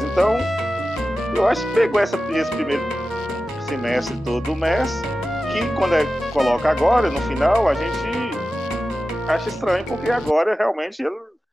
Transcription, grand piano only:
Already playing: B2 B3 B4
0.20 E3 E4 E5
0.59 A#2 A#3 A#4
0.79 D3 D4 D5
1.17 A#3 A#4 A#5
1.56 D#3 D#4 D#5
1.94 A#2 A#3 A#4
2.33 D#3 D#4 D#5
2.52 A#2 A#3 A#4
2.91 A#2 A#3 A#4
3.29 C#3 C#4 C#5
3.69 C3 C4 C5
3.88 E3 E4 E5
4.26 C#4 C#5 C#6
4.65 F3 F4 F5
5.04 C#3 C#4 C#5
5.42 F3 F4 F5
5.61 C#3 C#4 C#5
6.00 C3 C4 C5
6.39 D#3 D#4 D#5
6.78 C3 C4 C5
6.98 D#3 D#4 D#5
7.37 A#3 A#4 A#5
7.75 C#3 C#4 C#5
8.14 A#2 A#3 A#4
8.52 C#3 C#4 C#5
8.72 A#2 A#3 A#4
9.10 A#2 A#3 A#4
9.49 C#3 C#4 C#5
9.88 C3 C4 C5
10.07 D#3 D#4 D#5

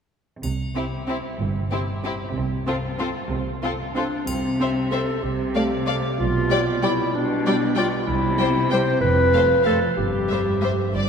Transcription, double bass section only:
0.44 C2
1.40 G1
2.35 C2
3.31 C2
4.28 C2
5.24 C2
6.19 B1
8.08 C2
9.03 F1
9.98 G1
10.94 G1

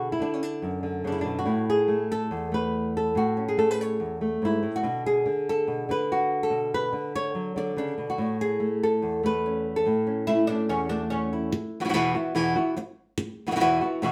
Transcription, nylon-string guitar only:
Already playing: B2 D3 F#4 G#4
0.12 E4
0.19 D3 D4
0.34 C#4
0.43 D4
0.62 F#2
0.83 D3
1.04 C#3 D4
1.12 E4
1.21 B2 D4
1.39 F#4
1.46 A2 E4
1.70 G#4
1.88 A3
2.12 A4
2.31 E2
2.52 A3 B4
2.97 A4
3.15 A2 F#4
3.37 C#4
3.48 G#4
3.57 A3 A4
3.71 B4
3.81 C#5
4.00 E2
4.21 A3
4.42 G#2 E4
4.63 A2
4.76 F#4
4.83 B2 D3 D4
5.06 G#4
5.26 D3
5.49 A4
5.67 B2
5.89 D3 B4
6.12 F#4
6.43 A4
6.50 B2
6.74 B4
6.93 D3
7.16 C#5
7.35 F#3
7.56 D3 D5
7.77 C#3 D4
7.98 B2
8.10 F#4
8.18 A2
8.41 G#4
8.60 A3
8.83 A4
9.02 E2
9.23 A3 B4
9.46 C#4
9.76 A4
9.86 A2 E4
10.07 C#4
10.28 A3
10.50 C#4
10.69 E2
10.90 A3
11.12 C#4
11.33 E4
11.53 muted nylon-string guitar stroke
11.80 B2 E3 B3 E4 F#4
11.85 B2 E3 B3 E4 F#4
11.89 B2 E3 B3 E4 F#4
11.94 E2 B2 E3 B3 E4 F#4
12.15 E3 B3 E4 F#4
12.35 E2 B2 E3 B3 E4 F#4
12.56 E3 B3 E4 F#4
12.77 muted nylon-string guitar stroke
13.18 muted nylon-string guitar stroke
13.47 B2 E3 B3 E4 F#4
13.51 B2 E3 B3 E4 F#4
13.56 B2 E3 B3 E4 F#4
13.60 E2 B2 E3 B3 E4 F#4
13.81 E3 B3 E4 F#4
14.02 E2 B2 E3 B3 E4 F#4

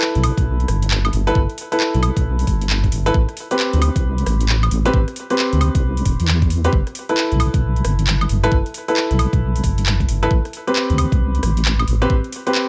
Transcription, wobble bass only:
0.15 B1
0.37 B1
0.68 G1
1.13 G1
1.35 G1
1.94 B1
2.17 B1
2.47 G1
2.92 G1
3.14 A1
3.73 D2
3.96 C2
4.26 A1
4.71 A1
4.94 A1
5.53 D2
5.75 C2
6.06 E1
6.20 E2
6.73 G1
7.32 B1
7.54 B1
7.85 G1
8.30 G1
8.52 G1
9.11 B1
9.33 B1
9.64 G1
10.09 G1
10.31 A1
10.90 D2
11.12 C2
11.43 A1
11.88 A1
12.10 A1

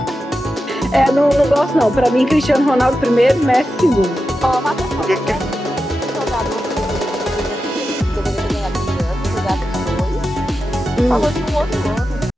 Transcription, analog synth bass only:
0.32 A1
0.45 A1
0.82 A1
0.94 A1
1.31 A1
1.44 A1
1.81 A2
1.93 A1
2.30 A1
2.43 A1
2.80 A1
2.93 A1
3.29 A1
3.42 A1
3.79 A2
3.92 A1
4.29 E1
4.41 E1
4.78 E1
4.91 E1
5.28 E1
5.40 E1
5.77 E2
5.90 E1
6.27 E1
6.40 E1
6.77 E1
6.89 E1
7.26 E1
7.39 E1
8.25 F#1
8.38 F#1
8.75 F#1
8.88 F#1
9.25 F#1
9.37 F#1
9.74 F#2
9.87 F#1
10.24 F#1
10.36 F#1
10.73 F#1
10.86 F#1
11.23 F#1
11.35 F#1
11.72 F#2
11.85 F#1
12.22 B1

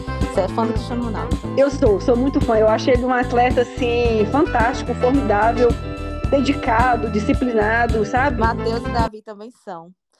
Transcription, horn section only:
0.07 C4 C5
0.21 C4 C5
0.34 A3 A4
0.62 A3 A4
0.76 G3 G4
0.90 G3 G4
1.16 A3 A4
4.18 A3 A4
4.45 B3 B4
4.60 B3 B4
4.73 A3 A4
5.01 A3 A4
5.14 G3 G4
5.28 G3 G4
5.55 A3 A4
8.57 A3 A4
8.84 C4 C5
8.99 C4 C5

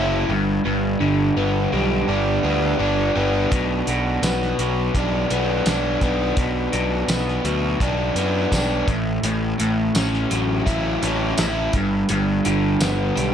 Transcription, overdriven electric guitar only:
Already playing: F#3 C#4 E4
0.30 G2
0.65 G2
1.00 D3
1.37 B3
1.73 G3
2.09 D4
2.44 B3
2.80 D4
3.16 B3
3.51 B2
3.88 B2
4.23 B3
4.59 F#3
4.95 D4
5.31 B3
5.66 D4
6.02 B3
6.37 B2
6.72 B2
7.09 B3
7.45 F#3
7.80 D4
8.16 B3
8.52 D4
8.88 A2
9.24 A2
9.59 A2
9.96 C#4
10.31 F#3
10.66 E4
11.02 C#4
11.38 E4
11.74 G2
12.10 G2
12.45 D3
12.81 B3
13.16 G3

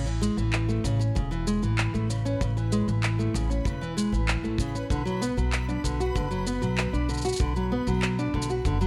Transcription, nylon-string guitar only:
0.06 E3
0.22 G#3
0.37 E3
0.69 A3
0.84 C#3
0.99 C#4
1.15 C#3
1.31 E3
1.47 G#3
1.62 E3
1.94 A3
2.10 C#3
2.25 C#4
2.41 C#3
2.57 E3
2.72 G#3
2.88 E3
3.19 A3
3.35 C#3
3.50 C#4
3.66 C#3
3.81 E3
3.97 G#3
4.12 E3
4.44 A3
4.60 C#3
4.75 C#4
4.91 D3
5.05 F#3
5.22 B3
5.37 F#3
5.69 D4
5.84 D3
6.00 F#4
6.15 D3
6.31 F#3
6.47 B3
6.62 F#3
6.93 D4
7.09 D3
7.25 F#4
7.40 D3
7.56 F#3
7.72 B3
7.87 F#3
8.19 D4
8.34 D3
8.50 F#4
8.66 D3
8.81 F#3

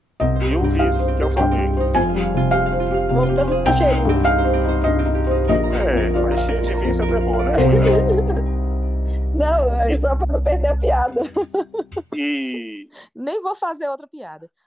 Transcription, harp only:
0.21 C4
0.36 C5
0.50 C5
0.64 C4
0.79 D#4
0.94 C5
1.08 C4
1.22 C5
1.37 C5
1.51 C4
1.80 D#4
1.94 F4
2.09 F5
2.23 F5
2.37 F4
2.52 C5
2.66 F5
2.80 F4
2.94 F5
3.09 F5
3.23 F4
3.37 C5
3.52 G#4
3.65 C4
3.80 C5
3.95 C5
4.09 C4
4.23 G4
4.38 C5
4.53 C4
4.68 C5
4.84 C5
4.99 C4
5.15 G4
5.31 D#4
5.48 A#4
5.64 A#5
5.81 A#5
5.97 A#4
6.14 F5
6.31 A#5
6.48 A#4
6.67 A#5
6.84 A#5
7.02 A#4
7.21 F5
7.39 D5

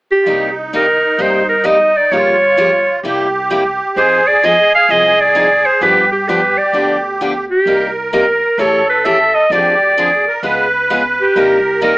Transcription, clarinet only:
0.11 G4
0.76 A#4
1.21 C5
1.49 A#4
1.66 D#5
1.97 D5
2.12 C#5
3.97 C5
4.28 D5
4.45 D#5
4.75 F5
4.91 D#5
5.21 D5
5.66 C5
5.83 B4
6.12 G4
6.28 B4
6.58 D5
7.51 G4
8.12 A#4
8.59 C#5
8.90 B4
9.06 E5
9.35 D#5
9.52 D5
11.21 G4
11.83 A#4

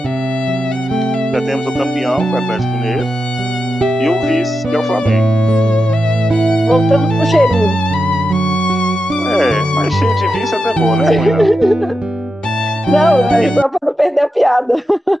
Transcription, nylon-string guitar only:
0.04 C3
0.47 F#3
0.91 A3
1.33 A4
1.75 D4
2.18 F#3
2.59 B2
2.99 B3
3.39 G3
3.81 G4
4.23 D4
4.65 B3
5.06 A2
5.48 A3
5.89 E3
6.31 E4
6.71 E3
7.11 A3
7.51 F#2
7.91 D3
8.30 F#3
8.70 F#4
9.10 D4
9.51 D3
9.92 G2
10.34 G3
10.76 E3
11.18 E4
11.62 B3
12.02 G3
12.44 A2
12.87 F#3
13.30 F#3 D4

